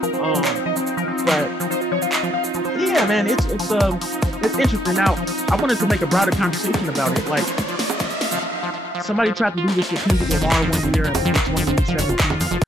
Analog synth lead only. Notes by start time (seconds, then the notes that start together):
0.03 A#4
0.13 C4
0.24 C5
0.34 C4
0.45 C#5
0.55 C4
0.66 D#5
0.76 C4
0.87 C4
0.97 A#4
1.08 C4
1.18 C4
1.29 A#4
1.39 C4
1.60 C4
1.71 C5
1.81 F4
1.92 C#5
2.02 F4
2.13 D#5
2.23 F4
2.34 F5
2.44 F4
2.55 F4
2.65 C5
2.76 F4
2.86 F4
2.96 G#4
3.07 F4
3.28 F4
10.10 A#4
10.20 C4
10.31 C5
10.41 C4
10.52 C#5
10.62 C4
10.73 D#5
10.83 C4
10.94 C4
11.04 A#4
11.15 C4
11.25 C4
11.36 A#4
11.46 C4
11.67 C4
11.78 C5
11.88 F4
11.99 C#5
12.09 F4
12.20 D#5
12.30 F4
12.41 F5
12.51 F4